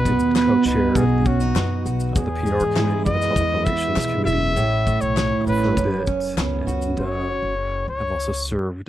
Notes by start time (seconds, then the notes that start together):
Already playing: B1 B2 B3 B4
0.05 B3, kick, shaker
0.20 D#2, shaker
0.35 F#4 B4, snare, clap, shaker
0.65 C#2 D#4 B4, shaker
0.95 B1 F#4 G#4, kick, shaker
1.25 C#4 F#4, kick, shaker
1.40 D#4, shaker
1.55 F#2 B3, snare, clap, shaker
1.85 B1 F#4, shaker
2.00 shaker
2.16 E2 G#4, kick, shaker
2.46 G#3, shaker
2.60 G#2, shaker
2.76 E4, snare, clap, shaker
3.05 F#2 B3 D#5, kick, shaker
3.21 snare, shaker
3.36 E2 E4, kick, shaker
3.64 B3 E5, kick, shaker
3.96 B2 G#3, snare, clap, shaker
4.25 E1 E4 E5, shaker
4.56 A1 A2, shaker
4.87 A3, kick, shaker
5.01 B1 C#5, shaker
5.17 E4, snare, clap, shaker
5.47 A1 C#4 B4, shaker
5.63 snare
5.77 F#1 F#2, kick, shaker
6.07 C#4, kick, shaker
6.37 C#2 B3, snare, clap, shaker
6.67 C#2 F#4, shaker
6.82 shaker
6.97 F#1 C#5
7.42 F#1
7.88 C#2 C#5